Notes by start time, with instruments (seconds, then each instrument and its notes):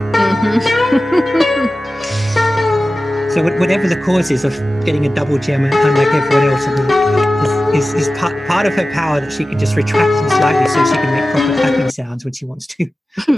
Already playing: tanpura C#2 G#2 C#3
0.14 sitar A4
0.23 tanpura C#3
0.66 sitar B4
0.83 tanpura C#3
1.40 sitar C#5
1.47 tanpura C#2
2.09 tanpura G#2
2.36 sitar A4
2.57 sitar A4
2.68 tanpura C#3, sitar G#4
3.33 tanpura C#3
3.93 tanpura C#2
4.57 tanpura G#2
5.19 tanpura C#3
5.72 sitar G#4
5.80 tanpura C#3
5.95 sitar G#4
6.06 sitar A4
6.31 sitar G#4
6.42 tanpura C#2
6.89 sitar F#4
7.04 tanpura G#2
7.17 sitar G#4
7.66 tanpura C#3, sitar A4
7.81 sitar G#4
7.97 sitar A4
8.09 sitar G#4
8.28 tanpura C#3
8.90 tanpura C#2
9.52 tanpura G#2
9.94 sitar G#4
10.14 tanpura C#3
10.30 sitar F#4
10.74 tanpura C#3, sitar E4
10.91 sitar D4
11.36 tanpura C#2, sitar C#4
11.57 sitar B3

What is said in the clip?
hmm yeah. So whatever the cause is of getting a double gem, and unlike everyone else, this is is part part of her power that she can just retract them slightly so she can make proper clapping sounds when she wants to.